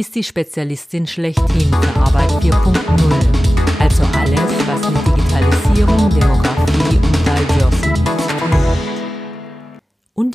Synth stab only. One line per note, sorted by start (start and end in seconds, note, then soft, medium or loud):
1.72 1.83 B3 medium
1.72 1.83 D4 medium
1.72 1.83 F#4 medium
1.72 1.83 G#4 medium
2.52 2.64 B3 medium
2.52 2.64 D4 medium
2.52 2.64 F#4 medium
2.52 2.64 G#4 medium
3.57 3.67 B3 medium
3.57 3.67 D4 medium
3.57 3.67 F#4 medium
3.57 3.67 G#4 medium
4.37 4.49 B3 medium
4.37 4.49 D4 medium
4.37 4.49 F#4 medium
4.37 4.49 G#4 medium
5.42 5.52 B3 medium
5.42 5.52 D4 medium
5.42 5.52 F#4 medium
5.42 5.52 G#4 medium
6.21 6.34 B3 medium
6.21 6.34 D4 medium
6.21 6.34 F#4 medium
6.21 6.34 G#4 medium
7.26 7.36 B3 medium
7.26 7.37 D4 medium
7.26 7.36 F#4 medium
7.26 7.37 G#4 medium
8.06 8.18 B3 medium
8.06 8.18 D4 medium
8.06 8.18 F#4 medium
8.06 8.18 G#4 medium
8.52 8.70 B3 medium
8.52 8.70 D4 medium
8.52 8.70 F#4 medium
8.52 8.70 G#4 loud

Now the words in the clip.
ist die Spezialistin schlechthin für Arbeit 4.0, also alles, was mit Digitalisierung, Demografie und Diversity zu tun hat. Und